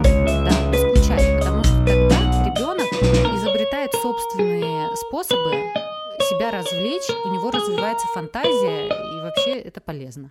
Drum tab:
HH |x-x-x-x-x-x-x-|x-x-x-x-x-x---|--------------|--------------|
SD |----o-----o---|----o------ooo|--------------|--------------|
BD |o-------o-o---|o-------------|--------------|--------------|

HH |--------------|--------------|
SD |--------------|--------------|
BD |--------------|--------------|